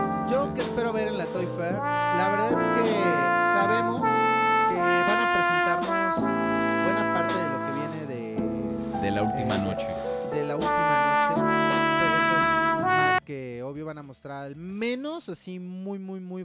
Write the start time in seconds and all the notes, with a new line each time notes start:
Already playing: F2 D#3 A3 C4 D4 G4
0.58 A4, brush sweep, snare, hi-hat pedal
0.96 D#2 B4
1.34 B1 C5
1.71 A#1 D4, brush sweep
2.49 F3 A#3 C4 D4 E4 A4
2.84 brush sweep, snare, hi-hat pedal
2.89 F4
3.61 A1
3.97 F1 A#3 C4 A4, brush sweep
4.76 F4
5.07 brush sweep, snare, hi-hat pedal
5.81 snare
5.86 E4
6.17 A1 E3 A3 B3 C#4, brush sweep
6.21 E4 G4
7.28 brush sweep, snare, hi-hat pedal
8.36 C#2 A3 B3 E4, brush sweep
8.93 G5
9.21 F#5
9.49 E5, brush sweep, snare, hi-hat pedal
9.77 C#5
10.04 B4
10.24 muted upright bass stroke
10.32 A4
10.59 D2 D4, brush sweep, snare
11.35 D3 A3 D4 E4 F#4
11.70 brush sweep, snare, hi-hat pedal
12.06 E2
12.41 D#2
12.79 A1, brush sweep
12.83 F#4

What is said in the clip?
Yo este, que espero ver en la Toy Fair, la verdad es que sabemos que van a presentarnos buena parte de lo que viene de... De la última eh, noche. De, de la última noche. Pues eso es más que obvio, van a mostrar al menos así muy, muy, muy